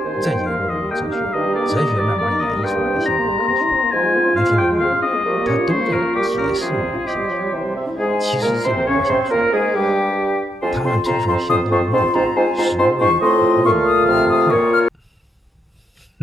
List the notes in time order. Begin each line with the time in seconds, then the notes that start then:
Already playing: G#5 C6
0.04 D#2 D#3 C5
0.16 G3
0.25 A#3 G5
0.38 D#4
0.46 A#3 A#4 F5
0.59 G3
0.69 D#3 D#5
0.81 G3
0.90 A#3 G4 G5 A#5
1.04 D#4
1.12 A#3 F5
1.25 G3
1.33 G2 D#3 G4 D#5
1.45 G3
1.55 A#3 D5
1.67 D#4
1.76 A#3 D#5
1.89 G3
1.98 D#3 D5
2.11 G3
2.18 A#3 A#4 D5
2.32 D#4
2.40 A#3 D#5
2.54 G3
2.63 G2 G3 G4 G5 C6
2.75 A#3
2.86 C4
2.97 E4
3.06 C4 A#5
3.18 A#3
3.29 G3
3.39 A#3
3.48 C4 A#5
3.61 E4
3.72 C4
3.83 A#3
3.92 G#2 F3 F4 G#5
4.06 G#3
4.17 C4
4.28 F4
4.36 C4 F5
4.49 G#3
4.58 F3 G5
4.72 G#3
4.80 C4 G#4 F5
4.93 F4
5.02 C4 D#5
5.15 G#3
5.26 A#2 F3 G4 C#6
5.37 A#3
5.47 C#4 C#5
5.59 F4
5.69 C#4 F4 C5
5.81 A#3
5.92 F3 A#4
6.03 A#3
6.15 A#2 G3 G4
6.26 A#3
6.38 C#4 A#4
6.49 G4
6.60 C3 F3 G#4 C5 C6
6.71 G3
6.83 C4
6.95 F4
7.06 C4 G4 D#5
7.18 G3
7.29 F3 C#5
7.41 G3
7.52 C3 E3 C5
7.64 G3
7.75 C4 E5
7.87 E4
7.98 G#2 G#3 G#4 G#5
8.42 A#2 A#3 A#4 A#5
8.64 C3 C4 C5 C6
8.87 C#3 C#4 C#5 C#6
9.09 C3 C4 C5 C6
9.31 A#2 A#3 A#4 A#5
9.52 G#2 G#3 G#4 G#5
9.75 G2 G3 G4 G5
10.62 F2 C4 F4 C5 G#5
10.84 F2 C4 F4 C5 C6
11.06 F2 C4 F4 C5 A#5
11.28 F2 C4 F4 C5 C6
11.49 F2 C4 F4 C5 D#6
11.71 F2 C4 F4 C5 C#6
11.92 G#2 C4 F4 C5 C6
12.15 G#2 C4 F4 C5 A#5
12.36 G#2 C4 F4 C5 G#5
12.57 G#2 C4 F4 C5 A#5
12.79 G#2 C4 F4 C5 C6
13.01 G#2 C4 F4 C5 C#6
13.21 A2 C4 F4 D#5 C6
13.65 A#2 A3 F4 F5 C#6
13.86 D#6
14.07 C3 F6
14.29 D#6
14.50 A#2 A#3 F4 C#5 C#6
14.73 F6